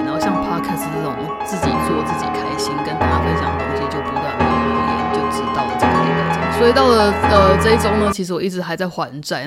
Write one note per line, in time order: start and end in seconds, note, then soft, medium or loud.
0.00 0.18 C2 medium
0.00 0.24 D#4 medium
0.00 0.24 G#4 medium
0.00 0.11 D#5 medium
0.00 0.22 G#5 medium
0.00 0.25 D#6 medium
0.11 0.22 D#5 medium
0.22 1.59 C#2 medium
0.22 0.41 G#5 medium
0.35 0.53 C#6 medium
0.45 0.64 G#4 medium
0.58 0.76 C#6 medium
0.68 0.88 G#5 medium
0.81 1.00 E5 medium
0.93 1.12 G#4 medium
1.05 1.24 C#6 medium
1.16 1.35 G#4 medium
1.29 1.47 C#6 medium
1.40 1.58 G#5 medium
1.52 1.63 E5 medium
1.62 2.96 D#1 medium
1.62 2.96 D#2 medium
1.62 1.81 G#5 medium
1.74 1.92 C6 medium
1.86 2.04 G#4 medium
1.98 2.16 C6 medium
2.10 2.27 G#5 medium
2.22 2.39 F#5 medium
2.33 2.51 G#4 medium
2.45 2.62 C6 medium
2.56 2.73 G#4 medium
2.67 2.85 C6 medium
2.78 2.96 G#5 medium
2.90 3.01 F#5 medium
3.00 4.36 E1 medium
3.00 4.36 E2 medium
3.00 3.19 G#5 medium
3.11 3.30 C#6 medium
3.23 3.41 G#4 medium
3.34 3.53 C#6 medium
3.47 3.65 G#5 medium
3.59 3.77 E5 medium
3.70 3.89 G#4 medium
3.82 4.00 C#6 medium
3.94 4.12 G#4 medium
4.05 4.24 C#6 medium
4.16 4.35 G#5 medium
4.27 4.40 E5 medium
4.39 5.77 D#1 medium
4.39 5.77 D#2 medium
4.39 4.59 G#5 medium
4.51 4.70 C6 medium
4.63 4.82 G#4 medium
4.74 4.94 C6 medium
4.88 5.06 G#5 medium
4.99 5.18 F#5 medium
5.10 5.29 G#4 medium
5.23 5.42 C6 medium
5.34 5.53 G#4 medium
5.47 5.65 C6 medium
5.58 5.77 G#5 medium
5.70 5.82 F#5 medium
5.81 7.19 E1 medium
5.81 7.20 E2 medium
5.81 6.01 G#5 medium
5.94 6.13 C#6 loud
6.05 6.24 G#4 medium
6.17 6.36 C#6 medium
6.30 6.48 G#5 medium
6.42 6.60 E5 medium
6.54 6.72 G#4 medium
6.65 6.83 C#6 medium
6.77 6.95 G#4 medium
6.88 7.07 C#6 medium
6.99 7.19 G#5 medium
7.12 7.23 E5 medium
7.23 8.13 E1 medium
7.23 8.13 E2 medium
7.23 7.42 G#5 medium
7.36 7.54 D6 loud
7.47 7.66 G#4 medium
7.59 7.78 D6 medium
7.72 7.91 G#5 medium
7.84 8.03 E5 medium
7.95 8.13 G#4 medium
8.06 8.13 D6 medium